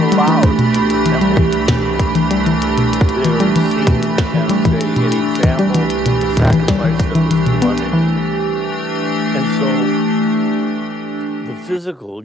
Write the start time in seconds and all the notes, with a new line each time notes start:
Already playing: E3 A3 D4 G4 B5
0.12 G3, closed hi-hat
0.28 E3, closed hi-hat
0.43 C2, kick, closed hi-hat
0.59 B2, closed hi-hat
0.74 closed hi-hat
0.90 closed hi-hat
1.06 E3, closed hi-hat
1.21 G3, closed hi-hat
1.37 E3, kick
1.53 closed hi-hat
1.68 B2, kick, snare, closed hi-hat
1.99 kick, closed hi-hat
2.15 E3, closed hi-hat
2.31 G3, closed hi-hat
2.46 E3, closed hi-hat
2.62 closed hi-hat
2.78 B2, closed hi-hat
2.93 closed hi-hat
3.01 kick
3.09 closed hi-hat
3.25 E3, closed hi-hat
3.40 G3, closed hi-hat
3.56 E3, closed hi-hat
3.71 closed hi-hat
3.87 B2, kick, closed hi-hat
4.03 closed hi-hat
4.18 kick, snare, closed hi-hat
4.34 E3
4.50 G3, closed hi-hat
4.65 E3, kick, closed hi-hat
4.81 closed hi-hat
4.96 B2, closed hi-hat
5.12 closed hi-hat
5.35 closed hi-hat
5.43 C2 E3, kick, closed hi-hat
5.59 G3, closed hi-hat
5.75 E3, closed hi-hat
5.90 closed hi-hat
6.06 B2, closed hi-hat
6.21 closed hi-hat
6.37 kick, closed hi-hat
6.40 kick
6.42 kick
6.45 kick
6.47 kick
6.50 E3, kick, closed hi-hat
6.68 G3, kick, snare, closed hi-hat
6.84 E3
7.00 kick, closed hi-hat
7.15 E3, closed hi-hat
7.31 E3, closed hi-hat
7.46 B2, closed hi-hat
7.62 B3, closed hi-hat
7.78 closed hi-hat
7.93 E3
8.03 A3
8.12 D4
8.22 G4